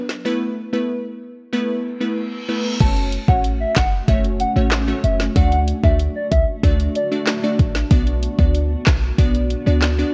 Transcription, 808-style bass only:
2.80 F#1
3.28 A1
3.76 F#1
4.08 F#1
4.56 A1
5.04 F#1
5.36 D2
5.83 D2
6.32 C#2
6.63 D2
7.59 A1
7.91 B1
8.39 D2
8.87 B1
9.19 B1
9.67 D2

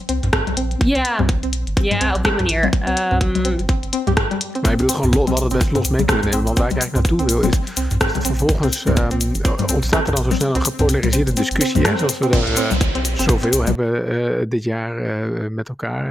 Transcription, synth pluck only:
0.09 C4
0.33 C4
0.57 C4
0.95 C4
1.19 C4
1.43 C4
1.77 C4
2.01 C4
2.25 C4
2.63 C4
2.87 C4
3.11 C4
3.45 C4
3.69 C4
3.93 C4
4.07 G4
4.31 G3
4.55 C4
4.65 C4
4.89 C4
5.27 C4
5.51 C4
5.75 C4
6.09 C4
6.33 C4
6.57 C4
6.95 C4
7.19 C4
7.43 C4
7.77 C4
8.01 C4
8.25 C4
8.63 C4
8.87 C4
9.11 C4
9.45 C4
9.69 C4
9.93 C4
10.31 C4
10.55 C4
10.79 C4
11.13 C4
11.37 C4
11.61 C4
11.99 C4
12.23 C4
12.33 C4
12.57 C4
12.95 C4
13.19 C4
13.43 C4

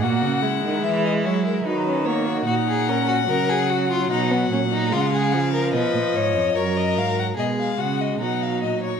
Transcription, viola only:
0.01 A#3
0.43 G#3
1.66 F#3
2.06 A#3
2.48 D#4
2.90 C#4
3.30 F#3
4.92 G#3
5.34 F3
6.55 F#3
7.39 G#3
8.21 F#3

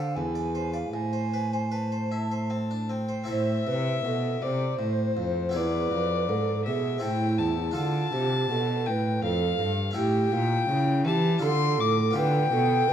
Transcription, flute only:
Already playing: F5
0.16 G#5
0.74 F5
0.93 G#5
1.72 A5
3.30 C5
3.68 B4
4.06 A4
4.44 C5
5.56 B4
6.30 A4
6.67 G#4
7.03 E4
7.77 F4
8.13 G4
8.52 A4
8.89 B4
9.25 A4
9.96 G4
10.33 F4
10.70 E4
11.06 G4
11.42 A4
12.16 B4
12.52 A4
12.89 B4

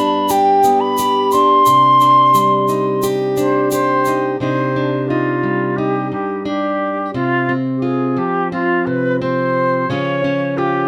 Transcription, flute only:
Already playing: B5
0.30 G5
0.80 B5
1.32 C6
3.37 C5
3.71 C5
4.40 C5
5.08 F4
5.76 G4
6.12 G4
6.46 G4
7.14 F4
7.76 G4
7.83 G#4
8.18 G4
8.52 F4
8.86 B4
9.20 C5
9.89 C#5
10.57 G4

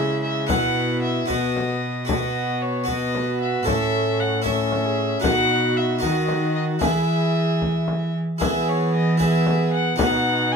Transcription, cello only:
Already playing: C#3
0.50 B2
1.30 B2
3.67 A2
5.24 B2
6.03 D#3
6.82 E3
8.42 E3
9.98 B2

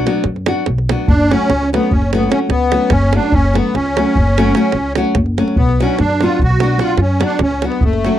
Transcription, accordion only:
1.08 D4
1.30 C#4
1.73 B3
1.91 C#4
2.13 B3
2.31 C#4
2.50 B3
2.91 C#4
3.15 D4
3.33 C#4
3.55 B3
3.75 C#4
5.57 B3
5.81 C#4
6.00 D4
6.23 F4
6.43 F#4
6.83 F4
7.01 C#4
7.24 D4
7.43 C#4
7.66 B3
7.84 A3

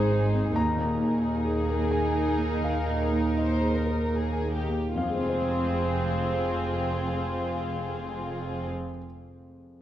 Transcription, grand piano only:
Already playing: G#2 D#3 C4 D#4 G#4 C5 C6 D#6
0.12 D#4
0.33 C4
0.55 D#2 A#5
0.76 A#2
0.99 A#3
1.21 D#4
1.45 G#4
1.68 A#4
1.91 G#4 G#5
2.14 D#4
2.38 A#3
2.61 D#2 F5
2.86 A#2
3.10 A#3
3.34 D#4 D#5
3.61 G#4
3.87 A#4
4.13 G#4
4.41 D#4
4.68 A#3
4.95 F2 F5
5.02 F3
5.09 G#3
5.16 C4
5.23 G#4
5.30 C5

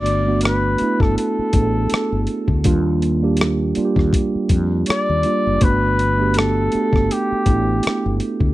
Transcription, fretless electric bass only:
Already playing: G1
0.81 muted fretless electric bass stroke
1.01 G1
1.39 muted fretless electric bass stroke
1.54 A1
1.92 muted fretless electric bass stroke
2.12 G1
2.49 D2
2.66 D#2
3.77 muted fretless electric bass stroke
3.97 D#2
4.35 muted fretless electric bass stroke
4.50 F2
4.89 muted fretless electric bass stroke
5.10 D#2
5.47 F#1
5.62 G1
6.75 muted fretless electric bass stroke
6.94 G1
7.32 muted fretless electric bass stroke
7.47 A1
7.86 muted fretless electric bass stroke
8.06 G1
8.41 D2

